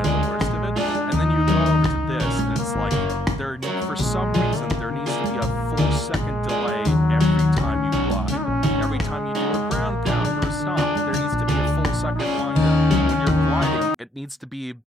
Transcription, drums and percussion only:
0.04 closed hi-hat, low conga
0.23 closed hi-hat
0.40 kick, cross-stick, closed hi-hat, high conga
0.76 open hi-hat, high conga
0.95 closed hi-hat, high conga
1.12 closed hi-hat, low conga
1.48 closed hi-hat, low conga
1.66 closed hi-hat
1.84 kick, cross-stick, closed hi-hat
2.20 closed hi-hat
2.38 closed hi-hat, high conga
2.56 closed hi-hat, high conga, low conga
2.91 closed hi-hat, low conga
3.10 closed hi-hat
3.27 kick, cross-stick, closed hi-hat
3.63 closed hi-hat
3.82 closed hi-hat, high conga
3.98 closed hi-hat, low conga
4.34 closed hi-hat, low conga
4.53 closed hi-hat
4.70 kick, cross-stick, closed hi-hat
5.06 closed hi-hat
5.24 closed hi-hat, high conga
5.42 closed hi-hat, high conga, low conga
5.77 closed hi-hat, low conga
5.97 closed hi-hat
6.14 kick, cross-stick, closed hi-hat
6.49 closed hi-hat
6.68 closed hi-hat, high conga
6.85 closed hi-hat, low conga
7.21 closed hi-hat, low conga
7.39 closed hi-hat
7.57 kick, cross-stick, closed hi-hat
7.92 closed hi-hat
8.10 closed hi-hat, high conga
8.28 closed hi-hat, high conga, low conga
8.63 closed hi-hat, low conga
8.82 closed hi-hat
9.00 kick, cross-stick, closed hi-hat
9.35 closed hi-hat
9.53 closed hi-hat, high conga
9.71 closed hi-hat, low conga
10.06 closed hi-hat, low conga
10.25 closed hi-hat
10.42 kick, cross-stick, closed hi-hat
10.77 cross-stick, closed hi-hat, low conga
10.95 closed hi-hat, high conga
11.13 closed hi-hat, high conga, low conga
11.49 closed hi-hat, low conga
11.67 closed hi-hat
11.85 kick, cross-stick, closed hi-hat
12.20 open hi-hat
12.38 closed hi-hat, high conga
12.55 crash, low conga
12.91 closed hi-hat, low conga
13.09 closed hi-hat
13.27 kick, cross-stick, closed hi-hat
13.62 closed hi-hat, low conga
13.81 closed hi-hat

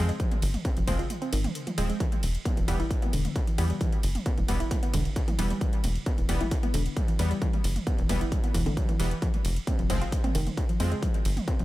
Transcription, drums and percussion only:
0.09 closed hi-hat
0.20 kick, closed hi-hat
0.31 closed hi-hat, mid tom
0.42 open hi-hat, ride
0.54 closed hi-hat, mid tom
0.65 kick, closed hi-hat
0.77 closed hi-hat
0.87 kick, mid tom, open hi-hat, ride
0.99 closed hi-hat
1.10 closed hi-hat, mid tom
1.22 closed hi-hat
1.33 open hi-hat, ride
1.44 closed hi-hat, mid tom
1.55 closed hi-hat
1.67 closed hi-hat, mid tom
1.78 open hi-hat, ride
1.90 closed hi-hat
2.00 kick, closed hi-hat
2.12 closed hi-hat, mid tom
2.23 open hi-hat, ride
2.35 closed hi-hat
2.45 kick, closed hi-hat, mid tom
2.57 closed hi-hat
2.68 kick, mid tom, open hi-hat, ride
2.80 closed hi-hat
2.91 kick, closed hi-hat
3.02 closed hi-hat, mid tom
3.13 open hi-hat, ride
3.25 closed hi-hat, mid tom
3.36 kick, closed hi-hat
3.47 closed hi-hat
3.58 mid tom, open hi-hat, ride
3.70 closed hi-hat
3.81 kick, closed hi-hat, mid tom
3.92 closed hi-hat
4.03 open hi-hat, ride
4.15 closed hi-hat, mid tom
4.26 kick, closed hi-hat
4.38 closed hi-hat, mid tom
4.48 kick, open hi-hat, ride
4.60 closed hi-hat
4.71 kick, closed hi-hat, mid tom
4.83 closed hi-hat
4.94 kick, mid tom, open hi-hat, ride
5.05 closed hi-hat
5.16 kick, closed hi-hat
5.28 closed hi-hat, mid tom
5.39 open hi-hat, ride
5.50 closed hi-hat, mid tom
5.61 kick, closed hi-hat
5.73 closed hi-hat
5.84 mid tom, open hi-hat, ride
5.95 closed hi-hat
6.06 kick, closed hi-hat, mid tom
6.18 closed hi-hat
6.29 kick, open hi-hat, ride
6.41 closed hi-hat, mid tom
6.51 kick, closed hi-hat
6.63 closed hi-hat, mid tom
6.74 open hi-hat, ride
6.86 closed hi-hat
6.97 kick, closed hi-hat, mid tom
7.08 closed hi-hat
7.19 mid tom, open hi-hat, ride
7.31 closed hi-hat
7.42 kick, closed hi-hat
7.53 closed hi-hat, mid tom
7.64 open hi-hat, ride
7.76 closed hi-hat, mid tom
7.87 kick, closed hi-hat
7.99 closed hi-hat
8.09 kick, mid tom, open hi-hat, ride
8.21 closed hi-hat
8.32 kick, closed hi-hat, mid tom
8.44 closed hi-hat
8.54 kick, open hi-hat, ride
8.66 closed hi-hat, mid tom
8.77 kick, closed hi-hat
8.89 closed hi-hat, mid tom
9.00 open hi-hat, ride
9.11 closed hi-hat
9.22 kick, closed hi-hat
9.34 closed hi-hat, mid tom
9.45 open hi-hat, ride
9.56 closed hi-hat
9.67 kick, closed hi-hat, mid tom
9.79 closed hi-hat
9.90 kick, mid tom, open hi-hat, ride
10.02 closed hi-hat
10.12 kick, closed hi-hat
10.24 closed hi-hat, mid tom
10.35 open hi-hat, ride
10.47 closed hi-hat, mid tom
10.57 kick, closed hi-hat
10.69 closed hi-hat
10.80 mid tom, open hi-hat, ride
10.92 closed hi-hat
11.03 kick, closed hi-hat, mid tom
11.14 closed hi-hat
11.25 open hi-hat, ride
11.37 closed hi-hat, mid tom
11.48 kick, closed hi-hat
11.59 closed hi-hat, mid tom

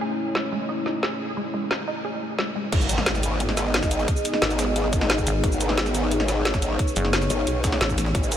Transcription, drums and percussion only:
0.35 snare
0.86 snare
1.03 snare
1.71 snare
2.39 snare
2.72 kick, closed hi-hat, crash
2.81 shaker
2.89 closed hi-hat, shaker
2.98 snare
3.06 snare, closed hi-hat
3.15 snare, shaker
3.23 closed hi-hat, shaker
3.40 closed hi-hat
3.49 snare
3.57 snare, closed hi-hat, shaker
3.74 snare, closed hi-hat
3.83 kick, snare, shaker
3.91 closed hi-hat, shaker
4.00 closed hi-hat
4.08 kick, closed hi-hat
4.17 shaker
4.25 closed hi-hat, shaker
4.33 snare
4.42 snare, closed hi-hat
4.50 snare, closed hi-hat, shaker
4.59 snare, closed hi-hat, shaker
4.76 closed hi-hat
4.93 kick, closed hi-hat, shaker
5.01 snare
5.10 snare, closed hi-hat
5.18 kick, shaker
5.27 closed hi-hat, shaker
5.44 kick, closed hi-hat
5.52 shaker
5.61 closed hi-hat, shaker
5.69 snare
5.78 snare, closed hi-hat
5.86 snare, shaker
5.95 snare, closed hi-hat, shaker
6.11 closed hi-hat
6.20 snare
6.28 snare, closed hi-hat, shaker
6.45 snare, closed hi-hat
6.54 kick, snare, shaker
6.62 closed hi-hat, shaker
6.79 kick, closed hi-hat
6.88 shaker
6.96 closed hi-hat, shaker
7.05 snare
7.13 snare, closed hi-hat
7.22 snare, closed hi-hat, shaker
7.30 closed hi-hat, shaker
7.47 closed hi-hat
7.64 kick, snare, closed hi-hat, shaker
7.72 snare
7.81 snare, closed hi-hat
7.89 kick, shaker
7.98 snare, closed hi-hat, shaker
8.06 snare
8.15 kick, closed hi-hat
8.23 shaker
8.32 closed hi-hat, shaker

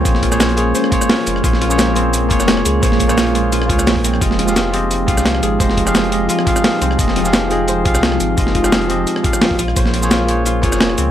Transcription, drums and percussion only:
0.05 kick, closed hi-hat, shaker
0.15 snare
0.23 kick, closed hi-hat
0.32 cross-stick, shaker
0.40 snare, closed hi-hat, shaker
0.49 closed hi-hat
0.57 closed hi-hat, shaker
0.75 closed hi-hat, shaker
0.84 cross-stick
0.92 kick, closed hi-hat, shaker
1.01 cross-stick, shaker
1.09 snare, closed hi-hat, open hi-hat
1.26 closed hi-hat, shaker
1.36 cross-stick
1.44 kick, closed hi-hat, shaker
1.53 snare
1.61 snare, closed hi-hat
1.70 snare, shaker
1.78 snare, closed hi-hat, shaker
1.95 closed hi-hat, shaker
2.13 closed hi-hat, shaker
2.30 kick, closed hi-hat, shaker
2.40 cross-stick, snare, shaker
2.48 snare, closed hi-hat
2.57 cross-stick
2.65 closed hi-hat, shaker
2.83 kick, closed hi-hat, shaker
2.92 snare
2.99 kick, closed hi-hat, shaker
3.09 cross-stick, shaker
3.17 snare, closed hi-hat, shaker
3.26 closed hi-hat
3.35 closed hi-hat, shaker
3.52 closed hi-hat, shaker
3.62 cross-stick
3.69 kick, closed hi-hat, shaker
3.79 cross-stick, shaker
3.86 snare, closed hi-hat, open hi-hat, shaker
3.96 kick
4.04 closed hi-hat, shaker
4.14 cross-stick
4.21 kick, closed hi-hat, shaker
4.31 snare
4.39 snare, closed hi-hat
4.48 snare, shaker
4.56 snare, closed hi-hat, shaker
4.74 closed hi-hat, shaker
4.91 closed hi-hat, shaker
5.08 kick, closed hi-hat, shaker
5.17 cross-stick, snare, shaker
5.25 snare, closed hi-hat
5.35 cross-stick
5.43 closed hi-hat, shaker
5.60 kick, closed hi-hat, shaker
5.69 snare
5.77 kick, closed hi-hat
5.87 cross-stick, shaker
5.95 snare, closed hi-hat, shaker
6.04 closed hi-hat
6.12 closed hi-hat, shaker
6.29 closed hi-hat, shaker
6.39 cross-stick
6.47 kick, closed hi-hat, shaker
6.56 cross-stick, shaker
6.64 snare, closed hi-hat, open hi-hat
6.82 closed hi-hat, shaker
6.91 cross-stick
6.99 kick, closed hi-hat, shaker
7.08 snare
7.16 snare, closed hi-hat
7.25 snare, shaker
7.33 snare, closed hi-hat, shaker
7.51 closed hi-hat, shaker
7.68 closed hi-hat, shaker
7.85 kick, closed hi-hat, shaker
7.95 cross-stick, snare, shaker
8.03 snare, closed hi-hat
8.12 cross-stick
8.20 closed hi-hat, shaker
8.38 kick, closed hi-hat, shaker
8.47 snare
8.55 kick, closed hi-hat
8.64 cross-stick, shaker
8.72 snare, closed hi-hat, shaker
8.81 closed hi-hat
8.90 closed hi-hat, shaker
9.07 closed hi-hat, shaker
9.16 cross-stick
9.24 kick, closed hi-hat, shaker
9.33 cross-stick, shaker
9.41 snare, closed hi-hat, open hi-hat
9.51 kick
9.59 closed hi-hat, shaker
9.68 cross-stick
9.76 kick, closed hi-hat, shaker
9.86 snare
9.94 snare, closed hi-hat
10.03 snare, shaker
10.11 snare, closed hi-hat, shaker
10.29 closed hi-hat, shaker
10.45 closed hi-hat, shaker
10.63 kick, closed hi-hat, shaker
10.72 cross-stick, snare, shaker
10.81 snare, closed hi-hat
10.90 cross-stick
10.98 closed hi-hat, shaker

